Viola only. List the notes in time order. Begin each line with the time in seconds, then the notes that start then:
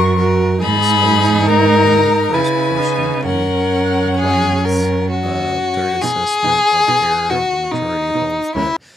Already playing: F#4
0.20 F#4
0.61 D#4
2.33 E4
2.79 D#4
3.25 C#4
6.03 D#4
6.44 D#4
6.87 D#4
7.30 D#4
7.72 D#4
8.15 D#4
8.55 C#4